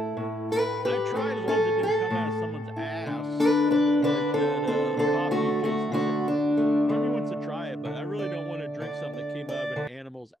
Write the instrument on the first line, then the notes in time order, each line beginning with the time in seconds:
steel-string acoustic guitar
Already playing: A2 A3 E4
0.17 A2
0.52 G4 B4
0.85 G4 B4
1.14 A2 C#4 A4
1.48 C#4 A4
1.83 A4
2.10 A2
2.76 E4
3.06 D3 D4
3.40 D4 B4
3.71 D4 B4
4.02 D3 D4 B4
4.34 C4 A4
4.67 C4 A4
4.97 D3 C4 A4
5.31 A3 F#4
5.64 A3 F#4
5.92 D3 A3 F#4
6.28 D4
6.57 A3
6.89 D3 A3
7.85 D3
8.19 D5
8.80 D3 D5
9.13 D5
9.49 D5
9.76 D3